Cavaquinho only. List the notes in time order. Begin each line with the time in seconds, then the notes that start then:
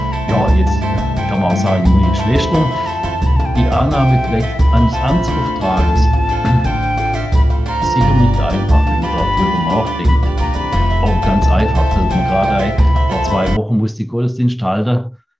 Already playing: C5 E5
0.00 A4
0.12 E4 A4 C5 E5
0.28 E4 A4 C5 E5
0.81 E4 A4 C5 E5
0.97 A4 C5 E5
1.17 E4 A4 C5 E5
1.50 E4 A4 C5 E5
1.66 E4 A4 C5 E5
2.03 A4 C5 E5
2.18 E4 A4 C5 E5
2.34 A4 C5 E5
2.53 F4 A4 C5 E5
2.71 A4 C5 E5
2.86 F4 A4 C5 E5
3.04 F4 A4 C5 E5
3.56 F4 A4 C5 E5
3.72 A4 C5 E5
3.92 F4 A4 C5 E5
4.26 F4 A4 C5 E5
4.42 F4 A4 C5 E5
4.79 A4 C5 E5
4.94 F4 A4 C5 E5
5.10 A4 C5 E5
5.29 D4 A4 C5 F5
5.46 A4 C5 F5
5.62 D4 A4 C5 F5
5.78 D4 A4 C5 F5
6.30 D4 A4 C5 F5
6.46 A4 C5 F5
6.66 D4 A4 C5 F5
6.98 D4 A4 C5 F5
7.14 D4 A4 C5 F5
7.50 A4 C5 F5
7.66 D4 A4 C5 F5
7.82 A4 C5 F5
8.02 F4 G4 B4 D5
8.20 G4 B4 D5
8.35 F4 G4 B4 D5
8.52 F4 G4 B4 D5
9.03 F4 G4 B4 D5
9.20 G4 B4 D5
9.38 F4 G4 B4 D5
9.72 F4 G4 B4 D5
9.87 F4 G4 B4 D5
10.23 G4 B4 D5
10.38 F4 G4 B4 D5
10.54 G4 B4 D5
10.73 F4 A4 C5 E5
10.91 A4 C5 E5
11.06 F4 A4 C5 E5
11.22 F4 A4 C5 E5
11.75 F4 A4 C5 E5
11.90 A4 C5 E5
12.09 F4 A4 C5 E5
12.43 F4 A4 C5 E5
12.58 F4 A4 C5 E5
12.95 A4 C5 E5
13.09 F4 A4 C5 E5
13.24 A4 C5 E5
13.44 D4 A4 C5 F5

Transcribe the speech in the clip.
ja, jetzt kann man auch sagen, junge Schwestern, die Annahme vielleicht eines Amtsauftrages ist sicher nicht einfach, wenn man darüber nachdenkt. Oh, ganz einfach, fällt mir gerade ein, vor zwei Wochen musste ich Gottesdienst halten.